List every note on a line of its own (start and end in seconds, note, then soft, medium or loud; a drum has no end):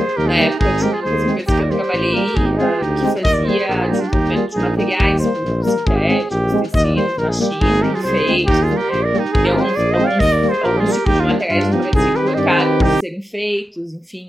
0.00 0.18 G#4 medium
0.00 0.19 C5 medium
0.08 snare soft
0.16 0.41 D#2 loud
0.16 0.29 G4 medium
0.16 0.28 A#4 loud
0.16 snare soft
0.27 0.38 F4 medium
0.27 0.38 G#4 medium
0.36 0.48 G3 medium
0.36 0.48 A#3 medium
0.36 0.59 D#4 medium
0.36 0.58 G4 medium
0.36 snare soft
0.50 snare soft
0.58 0.84 G#1 loud
0.58 0.84 D#4 medium
0.58 0.83 G#4 loud
0.58 kick loud
0.73 snare soft
0.82 0.92 G#3 medium
0.82 0.91 C4 medium
0.82 0.95 G4 medium
0.82 0.93 A#4 medium
0.82 snare soft
0.92 1.05 F4 medium
0.92 1.01 G#4 medium
1.02 1.29 D#2 loud
1.02 1.36 G#4 medium
1.02 1.34 C5 medium
1.02 snare soft
1.26 1.36 G#3 medium
1.26 1.35 C4 medium
1.26 snare soft
1.38 snare soft
1.47 1.73 D#2 loud
1.47 1.65 D#4 medium
1.47 1.62 G4 loud
1.47 kick medium
1.60 1.73 A#4 medium
1.60 1.72 D5 medium
1.69 1.78 G3 soft
1.69 1.80 A#3 medium
1.69 2.17 G4 medium
1.69 2.15 C5 medium
1.69 snare soft
1.83 snare soft
1.92 2.17 A1 loud
1.92 snare soft
2.14 2.24 G3 medium
2.14 2.23 A#3 medium
2.14 2.39 G4 medium
2.14 2.37 A#4 medium
2.14 snare soft
2.27 snare soft
2.35 2.60 G#1 loud
2.35 2.50 D#4 medium
2.35 2.47 G#4 loud
2.35 kick medium
2.46 2.59 G4 medium
2.50 2.61 D#4 medium
2.57 2.68 C4 medium
2.57 2.84 F4 medium
2.57 2.81 G#4 medium
2.57 snare soft
2.61 2.69 G#3 medium
2.79 3.05 D2 loud
2.79 3.14 D#4 medium
2.79 3.13 G4 medium
2.79 snare soft
3.03 3.13 G#3 medium
3.03 3.12 C4 medium
3.03 snare soft
3.16 snare soft
3.24 3.49 D#2 loud
3.24 3.36 A#4 medium
3.24 3.35 D#5 loud
3.24 kick loud
3.34 3.49 A#4 medium
3.34 3.46 D5 medium
3.45 3.56 G3 medium
3.45 3.56 A#3 medium
3.45 3.68 G#4 medium
3.45 3.68 C5 medium
3.45 snare soft
3.58 snare soft
3.68 3.93 A#1 loud
3.68 3.75 F4 medium
3.68 3.72 G4 medium
3.68 3.75 G#4 medium
3.68 3.72 A#4 medium
3.68 snare soft
3.73 3.77 G4 medium
3.73 3.78 A#4 medium
3.77 3.87 F4 medium
3.77 3.82 G4 soft
3.77 3.88 G#4 medium
3.77 3.82 A#4 medium
3.87 4.02 D#4 medium
3.87 3.90 F4 medium
3.87 4.01 G4 medium
3.87 3.90 G#4 medium
3.91 4.01 G3 medium
3.91 3.99 A#3 medium
3.91 snare soft
4.00 4.13 D4 medium
4.00 4.10 F4 medium
4.00 snare soft
4.09 4.36 D#2 loud
4.09 4.36 D#4 medium
4.09 4.32 G4 loud
4.13 kick medium
4.25 snare soft
4.31 4.43 A#3 medium
4.31 4.45 F4 medium
4.31 4.43 G#4 medium
4.35 4.44 G3 medium
4.35 snare soft
4.53 4.80 A#1 loud
4.53 4.76 D#4 medium
4.53 4.74 G#4 medium
4.58 snare soft
4.76 4.87 G3 medium
4.76 4.87 A#3 medium
4.76 4.97 D#4 medium
4.76 4.96 G4 medium
4.76 snare soft
4.90 snare soft
4.97 5.24 D#2 loud
4.97 5.19 G4 loud
4.97 kick medium
5.20 5.30 G3 medium
5.20 5.32 A#3 medium
5.20 5.64 C5 medium
5.20 snare soft
5.34 snare soft
5.43 5.67 A#1 loud
5.43 snare soft
5.63 5.74 G3 medium
5.63 5.74 A#3 medium
5.63 5.88 A#4 medium
5.63 snare soft
5.77 snare soft
5.87 6.11 G#1 loud
5.87 5.98 G#4 loud
5.87 kick loud
5.96 6.10 G4 medium
6.08 6.18 G#3 medium
6.08 6.18 C4 medium
6.08 6.30 G#4 medium
6.08 snare soft
6.19 snare soft
6.30 6.54 A#1 loud
6.30 6.61 G4 loud
6.30 snare soft
6.52 6.62 G#3 medium
6.52 6.61 C4 medium
6.63 snare soft
6.74 6.98 D#2 loud
6.74 6.86 D#5 loud
6.74 kick medium
6.85 6.96 D5 medium
6.96 7.05 G3 medium
6.96 7.04 A#3 medium
6.96 7.20 C5 medium
6.96 snare soft
7.07 snare soft
7.17 7.41 A#1 medium
7.17 7.31 A#4 medium
7.17 snare soft
7.29 7.40 G#4 medium
7.39 7.49 G3 medium
7.39 7.48 A#3 medium
7.39 7.62 G4 medium
7.39 snare soft
7.51 snare soft
7.60 7.85 G#1 loud
7.60 7.85 D#4 medium
7.60 7.84 G#4 loud
7.60 kick medium
7.73 snare soft
7.82 7.91 G#3 medium
7.82 7.91 C4 medium
7.82 7.96 G4 medium
7.82 7.95 A#4 medium
7.82 snare soft
7.94 8.05 F4 medium
7.94 8.03 G#4 medium
7.94 snare soft
8.04 8.24 C2 medium
8.04 8.35 G#4 medium
8.04 8.34 C5 loud
8.04 snare soft
8.16 snare soft
8.26 8.46 D2 medium
8.26 8.35 G#3 medium
8.26 8.35 C4 medium
8.26 snare soft
8.37 snare soft
8.46 8.72 D#2 loud
8.46 8.66 D#4 medium
8.46 8.64 G4 loud
8.46 kick loud
8.63 8.78 F4 medium
8.63 8.78 G#4 medium
8.70 8.78 G3 medium
8.70 8.78 A#3 medium
8.70 snare soft
8.76 8.92 G4 medium
8.76 8.91 A#4 medium
8.76 snare soft
8.90 9.16 A#1 loud
8.90 9.06 G4 medium
8.90 9.04 C5 loud
8.90 snare soft
9.03 9.21 A#4 medium
9.03 9.20 D5 medium
9.13 9.21 G3 medium
9.13 9.22 A#3 medium
9.13 snare soft
9.18 9.33 D#4 medium
9.18 9.34 G4 medium
9.25 snare soft
9.32 9.58 G#1 loud
9.32 9.50 D#4 medium
9.32 9.48 G#4 loud
9.32 kick loud
9.46 9.54 G4 medium
9.46 9.53 A#4 medium
9.51 9.56 F4 medium
9.51 9.66 G4 medium
9.51 9.55 G#4 medium
9.51 9.62 A#4 medium
9.56 9.64 G#3 medium
9.56 9.64 C4 medium
9.56 snare soft
9.61 9.78 G#4 medium
9.61 9.77 C5 medium
9.67 snare soft
9.76 10.01 A#1 loud
9.76 9.96 G#4 medium
9.76 9.93 D5 loud
9.76 snare soft
9.91 10.08 C5 medium
9.91 10.06 D#5 loud
9.98 10.08 G#3 medium
9.98 10.08 C4 medium
9.98 snare soft
10.05 10.21 D5 medium
10.05 10.22 F5 loud
10.09 snare soft
10.19 10.45 D#2 loud
10.19 10.36 A#4 loud
10.19 10.34 D#5 loud
10.19 kick medium
10.33 10.53 A#4 medium
10.33 10.50 D5 loud
10.42 10.52 G3 medium
10.42 10.51 A#3 medium
10.42 snare soft
10.49 10.67 G#4 medium
10.49 10.66 C5 loud
10.49 snare soft
10.64 10.88 A#1 loud
10.64 10.82 G4 medium
10.64 10.79 A#4 medium
10.64 snare soft
10.77 10.94 F4 medium
10.77 10.94 G#4 loud
10.85 10.95 G3 medium
10.85 10.94 A#3 medium
10.85 snare soft
10.92 11.08 G4 medium
10.92 11.07 A#4 loud
10.92 snare soft
11.05 11.31 D#2 loud
11.05 11.25 D#4 loud
11.05 11.21 G4 loud
11.05 kick loud
11.17 11.36 F4 loud
11.17 snare soft
11.24 11.37 A#3 medium
11.24 11.38 D4 medium
11.28 11.39 G3 medium
11.28 snare soft
11.39 snare soft
11.49 11.74 G2 loud
11.49 11.74 F4 medium
11.49 snare soft
11.53 11.74 D4 medium
11.60 snare soft
11.71 11.81 F3 medium
11.71 11.81 B3 medium
11.71 11.94 D#4 medium
11.71 11.94 G4 medium
11.71 snare soft
11.81 snare soft
11.93 12.06 C2 loud
11.93 13.01 D#3 medium
11.93 13.01 C4 medium
11.93 12.16 D#4 medium
11.93 12.18 G#4 loud
11.93 kick loud
12.14 12.29 G4 medium
12.14 12.29 B4 loud
12.14 snare soft
12.25 12.35 G#4 medium
12.25 12.36 C5 medium
12.25 snare soft
12.34 12.48 G2 medium
12.34 12.51 G4 medium
12.34 12.38 C5 medium
12.34 12.40 D#5 medium
12.34 snare soft
12.38 12.50 D5 medium
12.48 12.60 G#4 medium
12.48 12.62 C5 medium
12.58 12.84 G4 medium
12.58 12.84 B4 loud
12.58 snare soft
12.80 12.92 C2 loud
12.80 13.01 D#4 medium
12.80 13.01 G4 loud
12.80 kick loud